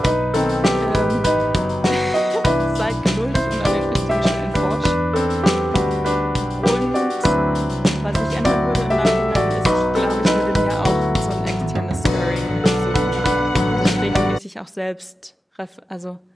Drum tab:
CC |----------------|----------------|----------------|----------------|
HH |x-xx-xxxxxxx--xx|xxxx--xxxxxx--xx|x-xx--xxx-xx-xxx|x-xx--xxx-xx--xx|
SD |----o-------o---|----o--o----o---|----o-------o---|----o--o----o---|
T1 |----------------|----------------|----------------|----------------|
T2 |----------------|----------------|----------------|----------------|
FT |----------------|----------------|----------------|----------------|
BD |o-----o-o-o-----|o-----o-o-o---o-|o-----o---o-----|o-----o-o-o---o-|

CC |----------------|x---------------|
HH |xxxx-xxxxxxx----|--x-x-x-x-x-x-x-|
SD |----o-------o---|----o--o----o---|
T1 |-------------o--|----------------|
T2 |--------------o-|----------------|
FT |---------------o|----------------|
BD |o-----o-o-o-----|o-----o-o-o---o-|